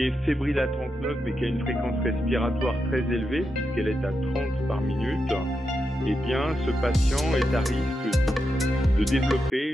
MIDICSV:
0, 0, Header, 1, 6, 480
1, 0, Start_track
1, 0, Tempo, 472441
1, 1301, Time_signature, 4, 2, 24, 8
1, 9652, End_track
2, 0, Start_track
2, 0, Title_t, "Ambient pad"
2, 0, Program_c, 0, 92
2, 0, Note_on_c, 0, 58, 76
2, 0, Note_on_c, 0, 60, 75
2, 0, Note_on_c, 0, 72, 77
2, 0, Note_on_c, 0, 77, 74
2, 300, Note_on_c, 0, 63, 85
2, 930, Note_off_c, 0, 77, 0
2, 3219, Note_off_c, 0, 63, 0
2, 3220, Note_off_c, 0, 58, 0
2, 3221, Note_off_c, 0, 72, 0
2, 3350, Note_on_c, 0, 81, 77
2, 3838, Note_on_c, 0, 72, 82
2, 4233, Note_on_c, 0, 77, 92
2, 7066, Note_off_c, 0, 81, 0
2, 7337, Note_on_c, 0, 70, 96
2, 7985, Note_off_c, 0, 77, 0
2, 8031, Note_on_c, 0, 75, 96
2, 9652, Note_off_c, 0, 60, 0
2, 9652, Note_off_c, 0, 70, 0
2, 9652, Note_off_c, 0, 72, 0
2, 9652, Note_off_c, 0, 75, 0
2, 9652, End_track
3, 0, Start_track
3, 0, Title_t, "Synth pluck"
3, 0, Program_c, 1, 84
3, 575, Note_on_c, 1, 72, 85
3, 833, Note_off_c, 1, 72, 0
3, 1056, Note_on_c, 1, 72, 81
3, 1539, Note_off_c, 1, 72, 0
3, 1689, Note_on_c, 1, 77, 83
3, 1939, Note_off_c, 1, 77, 0
3, 2653, Note_on_c, 1, 75, 87
3, 3282, Note_off_c, 1, 75, 0
3, 3614, Note_on_c, 1, 72, 85
3, 3862, Note_off_c, 1, 72, 0
3, 4424, Note_on_c, 1, 72, 83
3, 4678, Note_off_c, 1, 72, 0
3, 5375, Note_on_c, 1, 77, 87
3, 5633, Note_off_c, 1, 77, 0
3, 5772, Note_on_c, 1, 77, 91
3, 6102, Note_off_c, 1, 77, 0
3, 7449, Note_on_c, 1, 72, 91
3, 7700, Note_off_c, 1, 72, 0
3, 8261, Note_on_c, 1, 72, 90
3, 8516, Note_off_c, 1, 72, 0
3, 8747, Note_on_c, 1, 72, 90
3, 9224, Note_off_c, 1, 72, 0
3, 9374, Note_on_c, 1, 77, 88
3, 9622, Note_off_c, 1, 77, 0
3, 9652, End_track
4, 0, Start_track
4, 0, Title_t, "Felt piano"
4, 0, Program_c, 2, 0
4, 0, Control_c, 2, 64, 127
4, 581, Note_on_c, 2, 69, 74
4, 1306, Note_on_c, 2, 70, 47
4, 1731, Note_off_c, 2, 69, 0
4, 1781, Note_on_c, 2, 75, 71
4, 2453, Note_off_c, 2, 70, 0
4, 2501, Note_on_c, 2, 72, 60
4, 2931, Note_off_c, 2, 75, 0
4, 3236, Control_c, 2, 64, 0
4, 3421, Note_off_c, 2, 72, 0
4, 3441, Control_c, 2, 64, 127
4, 4180, Note_on_c, 2, 70, 62
4, 4661, Note_on_c, 2, 67, 61
4, 5330, Note_off_c, 2, 70, 0
4, 5811, Note_off_c, 2, 67, 0
4, 6100, Note_on_c, 2, 67, 74
4, 6337, Note_on_c, 2, 65, 56
4, 7076, Control_c, 2, 64, 0
4, 7251, Note_off_c, 2, 67, 0
4, 7258, Control_c, 2, 64, 127
4, 7259, Note_off_c, 2, 65, 0
4, 7539, Note_on_c, 2, 67, 62
4, 8490, Note_off_c, 2, 67, 0
4, 8505, Note_on_c, 2, 67, 55
4, 9445, Note_off_c, 2, 67, 0
4, 9460, Note_on_c, 2, 67, 77
4, 9652, Note_off_c, 2, 67, 0
4, 9652, End_track
5, 0, Start_track
5, 0, Title_t, "Detuned saw bass"
5, 0, Program_c, 3, 39
5, 0, Note_on_c, 3, 36, 86
5, 3204, Note_off_c, 3, 36, 0
5, 3218, Note_on_c, 3, 36, 87
5, 7042, Note_off_c, 3, 36, 0
5, 7060, Note_on_c, 3, 36, 100
5, 8010, Note_off_c, 3, 36, 0
5, 8262, Note_on_c, 3, 36, 90
5, 9652, Note_off_c, 3, 36, 0
5, 9652, End_track
6, 0, Start_track
6, 0, Title_t, "Drums"
6, 7056, Note_on_c, 9, 49, 99
6, 7061, Note_on_c, 9, 36, 113
6, 7158, Note_off_c, 9, 49, 0
6, 7163, Note_off_c, 9, 36, 0
6, 7296, Note_on_c, 9, 69, 75
6, 7296, Note_on_c, 9, 82, 56
6, 7398, Note_off_c, 9, 69, 0
6, 7398, Note_off_c, 9, 82, 0
6, 7536, Note_on_c, 9, 37, 105
6, 7637, Note_off_c, 9, 37, 0
6, 7780, Note_on_c, 9, 37, 61
6, 7780, Note_on_c, 9, 69, 62
6, 7780, Note_on_c, 9, 82, 59
6, 7882, Note_off_c, 9, 37, 0
6, 7882, Note_off_c, 9, 69, 0
6, 7882, Note_off_c, 9, 82, 0
6, 8260, Note_on_c, 9, 69, 74
6, 8260, Note_on_c, 9, 82, 58
6, 8263, Note_on_c, 9, 36, 101
6, 8362, Note_off_c, 9, 69, 0
6, 8362, Note_off_c, 9, 82, 0
6, 8365, Note_off_c, 9, 36, 0
6, 8409, Note_on_c, 9, 61, 67
6, 8409, Note_on_c, 9, 82, 32
6, 8498, Note_on_c, 9, 37, 104
6, 8510, Note_off_c, 9, 61, 0
6, 8510, Note_off_c, 9, 82, 0
6, 8600, Note_off_c, 9, 37, 0
6, 8741, Note_on_c, 9, 69, 61
6, 8741, Note_on_c, 9, 82, 54
6, 8843, Note_off_c, 9, 69, 0
6, 8843, Note_off_c, 9, 82, 0
6, 8984, Note_on_c, 9, 36, 124
6, 9086, Note_off_c, 9, 36, 0
6, 9218, Note_on_c, 9, 69, 73
6, 9218, Note_on_c, 9, 82, 57
6, 9319, Note_off_c, 9, 69, 0
6, 9319, Note_off_c, 9, 82, 0
6, 9456, Note_on_c, 9, 37, 106
6, 9558, Note_off_c, 9, 37, 0
6, 9652, End_track
0, 0, End_of_file